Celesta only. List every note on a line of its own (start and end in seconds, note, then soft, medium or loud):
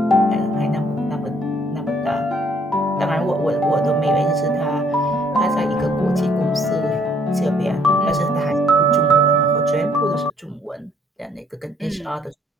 0.00 0.16 A5 medium
0.11 1.80 G5 medium
2.72 3.64 B5 medium
3.62 4.06 G5 medium
4.08 4.95 G5 medium
4.94 5.36 B5 medium
5.36 6.58 C6 medium
7.85 8.70 D6 medium
8.68 9.09 E6 medium
9.10 9.94 E6 medium
9.95 10.25 D6 medium
10.26 10.30 D6 soft